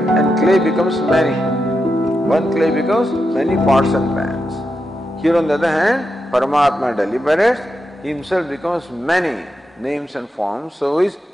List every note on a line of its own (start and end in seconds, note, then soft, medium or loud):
0.00 1.08 D3 medium
0.00 1.07 F#3 soft
0.00 0.09 A3 soft
0.00 0.41 C4 soft
0.00 0.26 A4 soft
0.00 1.13 C5 soft
0.00 0.08 F#5 medium
0.00 0.10 G5 medium
0.08 1.07 A3 soft
0.08 0.72 F#5 medium
0.26 0.57 A4 soft
0.42 1.09 C4 soft
0.59 0.92 A4 soft
0.76 1.10 F#4 soft
0.93 1.10 A4 soft
1.08 3.54 C3 soft
1.08 2.63 B4 soft
1.08 2.62 E5 medium
1.28 2.23 G3 soft
1.46 2.65 B3 soft
1.65 2.03 G4 soft
1.85 3.11 E4 soft
2.04 2.43 G4 soft
2.25 3.54 G3 soft
2.45 2.88 G4 soft
2.67 3.55 B3 soft
2.90 3.34 G4 soft
3.12 3.57 E4 soft
3.35 3.58 G4 soft
3.48 8.08 C2 soft
3.52 8.13 G2 soft
3.57 8.17 C3 soft
3.57 8.18 E5 soft
3.61 8.22 B3 soft
3.66 8.26 E4 soft
3.70 8.31 G4 soft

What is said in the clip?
and clay becomes many. One clay becomes many pots and pans. Here on the other hand, Paramatma deliberates, himself becomes many names and forms, so is